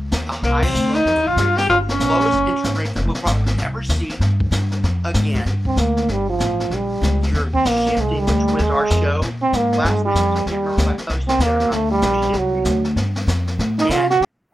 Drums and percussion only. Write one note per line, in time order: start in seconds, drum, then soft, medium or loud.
0.12 snare medium
0.12 hi-hat pedal medium
0.31 snare soft
0.43 brush sweep soft
0.43 snare soft
0.63 kick medium
0.63 crash medium
0.74 hi-hat pedal medium
0.95 snare soft
1.06 brush sweep medium
1.06 snare soft
1.37 snare medium
1.37 hi-hat pedal medium
1.58 snare soft
1.69 brush sweep medium
1.69 snare soft
1.89 snare soft
2.00 snare medium
2.00 hi-hat pedal medium
2.20 snare soft
2.32 brush sweep medium
2.32 snare soft
2.64 snare medium
2.64 hi-hat pedal medium
2.74 snare soft
2.85 snare soft
2.96 brush sweep medium
2.96 snare soft
3.15 snare soft
3.26 snare medium
3.26 hi-hat pedal medium
3.46 snare soft
3.58 brush sweep soft
3.58 snare soft
3.89 snare medium
3.89 hi-hat pedal medium
4.09 snare soft
4.21 brush sweep medium
4.21 snare medium
4.40 kick medium
4.52 snare medium
4.52 hi-hat pedal medium
4.71 snare soft
4.83 brush sweep soft
4.83 snare soft
5.14 snare medium
5.14 hi-hat pedal medium
5.34 kick medium
5.34 snare soft
5.46 brush sweep soft
5.46 snare soft
5.65 kick medium
5.77 snare medium
5.77 hi-hat pedal soft
5.97 snare soft
6.08 brush sweep soft
6.08 snare soft
6.40 snare medium
6.40 hi-hat pedal medium
6.60 snare soft
6.71 brush sweep soft
6.71 snare soft
7.03 snare medium
7.03 hi-hat pedal medium
7.23 snare soft
7.34 brush sweep soft
7.34 snare soft
7.54 kick soft
7.65 snare medium
7.65 hi-hat pedal medium
7.76 snare soft
7.86 snare soft
7.96 brush sweep soft
7.96 snare soft
8.27 snare medium
8.27 hi-hat pedal soft
8.47 snare soft
8.58 brush sweep soft
8.58 snare soft
8.90 snare medium
8.90 hi-hat pedal medium
9.22 brush sweep soft
9.22 snare soft
9.53 snare medium
9.53 hi-hat pedal medium
9.72 snare soft
9.85 brush sweep medium
9.85 snare soft
10.15 snare medium
10.15 hi-hat pedal medium
10.35 snare soft
10.47 brush sweep soft
10.47 snare soft
10.78 snare medium
10.78 hi-hat pedal medium
10.98 snare soft
11.09 brush sweep soft
11.09 snare soft
11.29 snare medium
11.40 snare medium
11.40 hi-hat pedal medium
11.60 snare soft
11.71 brush sweep soft
11.71 snare soft
12.02 snare medium
12.02 hi-hat pedal medium
12.22 snare soft
12.33 brush sweep soft
12.33 snare soft
12.65 snare medium
12.65 hi-hat pedal medium
12.84 snare soft
12.97 brush sweep medium
12.97 snare soft
13.16 snare soft
13.27 snare medium
13.27 hi-hat pedal medium
13.47 snare soft
13.59 brush sweep soft
13.59 snare soft
13.79 snare medium
13.90 snare medium
13.90 hi-hat pedal medium
14.10 snare soft